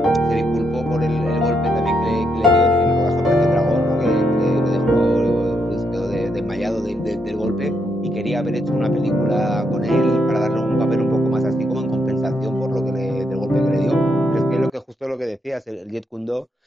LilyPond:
<<
  \new Staff \with { instrumentName = "Grand piano" } { \time 3/4 \key bes \major \tempo 4 = 74 <bes' g''>4 \tuplet 3/2 { r8. ees''16 f''8 } g''16 bes''8. | <a' f''>4 <f' d''>4 <ees' c''>4 | <d' bes'>2 r4 | \key g \dorian r4. <c c'>8 <d bes d'>4 |
<e g c' e'>4 <e c'>4. r8 | r4. <d d'>8 <e g e'>4 | }
  \new Staff \with { instrumentName = "Grand piano" } { \clef bass \time 3/4 \key bes \major <ees,, ees,>8 bes,8 ees8 bes8 g8 bes,8 | <f,, f,>8 c8 ees8 c'8 a8 c8 | <bes,, bes,>8 f8 bes,8 f8 bes,8 f8 | \key g \dorian g,16 f16 g,16 f16 d16 f16 d16 f16 g,16 f16 d16 f16 |
c16 g16 c16 g16 c16 g16 c16 g16 c16 g16 c16 g16 | c16 g16 c16 g16 c16 g16 c16 g16 c16 g16 c16 g16 | }
>>